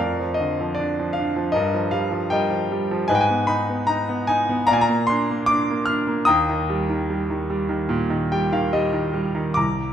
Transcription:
Already playing: A#4 D5 F5
0.00 F2
0.20 F3
0.34 D#5
0.40 D3
0.61 F3
0.75 D5
0.80 D4
0.99 F3
1.13 F5
1.19 D4
1.36 F3
1.52 G2 A#4 D#5
1.74 F3
1.91 G3 F5
2.12 F3
2.30 G3 A#4 D#5 G5
2.51 F3
2.72 G3
2.91 F3
3.08 G#2 B4 D#5 G#5
3.15 G5
3.21 G#5
3.30 B3
3.47 D#4 B5
3.69 B3
3.87 D#4 A#5
4.09 B3
4.27 D#4 G#5
4.49 B3
4.67 D5 F5 A#5
4.71 A#2 G#5
4.81 A#5
4.89 A#3
5.07 D4 C6
5.31 A#3
5.46 D6
5.51 D4
5.71 A#3
5.86 D4 F6
6.07 A#3
6.25 D#2 G5 A#5 D#6
6.50 D#3
6.70 G3
6.89 D#3
7.10 G3
7.30 D#3
7.50 G3
7.69 D#3
7.89 A#2
8.10 D#3
8.32 G3 G5
8.52 D#3 F5
8.73 G3 D#5
8.93 D#3
9.14 G3
9.35 D#3
9.54 C2 A#5 D6

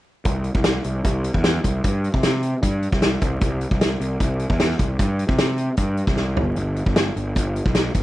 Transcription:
0.25 C2, kick, closed hi-hat
0.44 closed hi-hat
0.54 C2, kick
0.64 snare, closed hi-hat
0.84 C2, closed hi-hat
1.04 C2, kick, closed hi-hat
1.24 closed hi-hat
1.34 E2, kick
1.44 snare, closed hi-hat
1.64 C2, kick, closed hi-hat
1.84 G2, kick, closed hi-hat
2.04 closed hi-hat
2.14 C3, kick
2.23 snare, closed hi-hat
2.43 closed hi-hat
2.63 G2, kick, closed hi-hat
2.83 closed hi-hat
2.92 C2, kick, snare
3.02 snare, closed hi-hat
3.21 C2, kick, closed hi-hat
3.41 C2, kick, closed hi-hat
3.61 closed hi-hat
3.71 C2, kick
3.81 snare, closed hi-hat
4.00 C2, closed hi-hat
4.20 C2, kick, closed hi-hat
4.39 closed hi-hat
4.50 E2, kick
4.60 snare, closed hi-hat
4.70 snare
4.79 C2, kick, closed hi-hat
4.99 G2, kick, closed hi-hat
5.19 closed hi-hat
5.28 C3, kick
5.38 snare, closed hi-hat
5.58 closed hi-hat
5.77 G2, kick, closed hi-hat
5.97 closed hi-hat
6.07 C2, kick, snare
6.17 snare
6.37 G1, floor tom
6.56 G1, closed hi-hat
6.76 closed hi-hat
6.86 G1, kick
6.96 snare, closed hi-hat
7.16 G1, closed hi-hat
7.36 G1, kick, closed hi-hat
7.56 closed hi-hat
7.66 B1, kick
7.75 snare, closed hi-hat
7.94 G1, kick, closed hi-hat

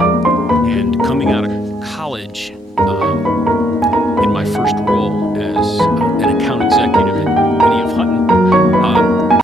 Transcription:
Already playing: F2 F3 A#4 F5 A#5
0.00 G#3 D5 D6
0.13 A#3
0.25 D4 C5 C6
0.37 G#4
0.49 D#2 B4 B5
0.62 A#2
0.75 G3
0.87 A#3
1.00 C#4 A#4 A#5
1.13 G4
1.22 G#2 G#3 B3 D#4 G#5
1.27 G#4 D#5
2.78 G2 A#4 A#5
2.90 G3
3.01 D#3 C#5 C#6
3.13 A#3
3.25 D#4 B4 B5
3.36 A#3
3.47 D#4 A#4 A#5
3.59 A#3
3.72 D#4
3.82 A#3 G#5
3.93 D#4 A#4 A#5
4.07 A#3
4.17 G#2 B4 B5
4.31 D#3
4.43 G#3
4.55 D#4 F#5
4.64 G#3 G#4 G#5
4.79 D#4
4.87 G#3 B4 B5
5.00 D#3
5.11 G#3
5.22 D#4
5.33 G#3
5.45 D#4
5.56 G#2 G#4 G#5
5.68 G#3
5.79 E3 B4 B5
5.91 A#3
6.01 C#4 A#4 A#5
6.15 E4
6.24 C#4 G#4 G#5
6.36 A#3
6.48 C#4
6.60 E4 F#5
6.72 C#4 G#4 G#5
6.84 A#3
6.94 G2 A#4 A#5
7.05 G3
7.15 D#3
7.26 A#3 F#5
7.36 D#4 G4 G5
7.50 A#3
7.60 D#4 A#4 A#5
7.73 A#3
7.85 D#4
7.96 A#3
8.08 D#4
8.19 A#3
8.29 F#2 A#4 A#5
8.41 F#3
8.52 D#3 C#5 C#6
8.64 A#3
8.73 D#4 B4 B5
8.87 A#3
8.95 D#4 A#4 A#5
9.09 A#3
9.19 D#4
9.30 A#3 G#5

